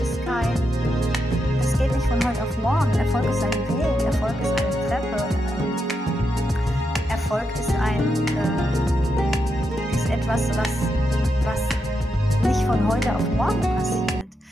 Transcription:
Already playing: D#3 A#3 C4 G#4 A#4 C5 D#5 A#5
0.13 kick, shaker
0.26 F4
0.42 A#1, high conga, low conga, shaker
0.55 D#3 A#3 C4 G4, kick, shaker
0.73 shaker
0.82 D#3 A#3 C4, high bongo, high conga
0.88 G#4
1.01 high bongo, shaker
1.15 finger snap, shaker
1.30 high conga, low conga, shaker
1.44 C2
1.60 D#3 A#3 C4 G#4, high bongo, shaker
1.74 kick, shaker
1.90 high conga, low conga, shaker
2.04 A#1
2.21 finger snap, kick, low conga, shaker
2.33 high conga, shaker
2.51 kick, shaker
2.63 G#1
2.80 high conga, shaker
2.91 F#3 A#3 C#4 G#4 F#5, kick, shaker
3.10 shaker
3.19 F#3 A#3 C#4, high bongo, high conga
3.24 G#4 C5
3.40 high bongo, shaker
3.52 finger snap, shaker
3.69 high conga, low conga, shaker
3.82 A#1 C#5
3.97 F#3 A#3 C#4 G#4, high bongo, shaker
4.12 D#5, kick, shaker
4.28 high conga, shaker
4.39 F#3 A#3 C#4, high bongo
4.44 G#4 C#5
4.58 finger snap, kick, shaker
4.71 high conga, shaker
4.88 kick, shaker
5.03 G#4
5.18 high conga, low conga, shaker
5.29 F#3 A#3 C#4 F#4 F5, kick, shaker
5.48 shaker
5.57 F#3 A#3 C#4, high bongo, high conga
5.63 G#4
5.77 high bongo, shaker
5.90 finger snap, shaker
6.06 high conga, low conga, shaker
6.19 A#1
6.35 F#3 A#3 C#4 G#4, high bongo, shaker
6.49 kick, shaker
6.67 high conga, low conga, shaker
6.79 D#2
6.95 finger snap, kick, low conga, shaker
7.09 high conga, shaker
7.26 kick, shaker
7.38 G#1
7.55 high conga, shaker
7.67 A#1 D#3 G#3 A#3 C4 G4 G#4 C5 D#5, kick, shaker
7.86 shaker
7.95 D#3 A#3 C4, high bongo
7.99 D#4 G#4, high conga
8.15 high bongo, shaker
8.27 finger snap, shaker
8.44 high conga, low conga, shaker
8.57 C2 F4
8.72 D#3 A#3 C4 G#4, high bongo, shaker
8.87 kick, shaker
9.04 high conga, shaker
9.14 D#3 A#3 C4, high bongo
9.18 G#3 G4
9.33 finger snap, kick, shaker
9.46 high conga, shaker
9.63 kick, shaker
9.71 A#4
9.77 G#4
9.92 A#1, high conga, low conga, shaker
10.04 D#3 A#3 C4 G4, kick, shaker
10.23 shaker
10.32 D#3 A#3 C4, high bongo, high conga
10.38 G#4
10.52 high bongo, shaker
10.65 finger snap, shaker
10.81 high conga, low conga, shaker
10.95 C2
11.10 D#3 A#3 C4 G#4, high bongo, shaker
11.24 kick, shaker
11.41 high conga, low conga, shaker
11.54 A#1
11.70 finger snap, kick, low conga, shaker
11.83 high conga, shaker
12.01 kick, shaker
12.13 G#1
12.30 high conga, shaker
12.42 F#3 A#3 C#4 F#4 G#4 C#5 F#5 A#5, kick, shaker
12.61 shaker
12.70 F#3 A#3 C#4, high bongo, high conga
12.74 D#4 G#4
12.89 high bongo, shaker
13.02 C#4, finger snap, shaker
13.19 high conga, low conga, shaker
13.32 A#1
13.47 F#3 A#3 C#4 G#4, high bongo, shaker
13.62 F#4, kick, shaker
13.78 high conga, shaker
13.89 F#3 A#3 C#4, high bongo
13.94 G#4
14.08 finger snap, kick, shaker

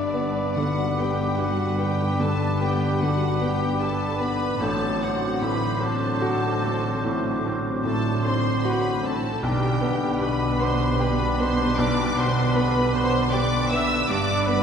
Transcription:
Already playing: G1 G2 D3 G3 B3 D4 B4 D5 D6
0.14 B3
0.56 D3 F#4 F#5
0.97 B3 G4 G5
1.38 F#4 G4 F#5
1.79 B3 G4 G5
2.19 D3 A4 A5
2.60 B3 G4 G5
3.00 D3 F#4 F#5
3.40 B3 G4 G5
3.80 G4 A4 A5
4.20 B3 B4 B5
4.59 A1 A2 D3 F#3 C4 D4 A4 C5 A5 D6
5.00 C4 F#4 F#5
5.41 A2 B4 B5
5.81 C4 A4 A5
6.22 F#4
6.64 C4
7.05 A2
7.46 C4
7.84 A2 A4 A5
8.24 C4 C5 C6
8.63 F#4 B4 B5
9.03 C4 A4 A5
9.42 B1 B2 D3 G3 B3 D4 G4 B4 G5 D6
9.81 B3
10.20 B2 B4 B5
10.60 B3 C5 C6
10.99 G4 B4 B5
11.39 B3 C5 C6
11.78 B1 D5 D6
12.16 B2 C5 C6
12.55 B3 B4 B5
12.93 B2 C5 C6
13.31 G4 D5 D6
13.69 B3 E5 E6
14.07 G1 G2 D3 G3 B3 D4 B4 D5 D6
14.46 B3 B4 B5

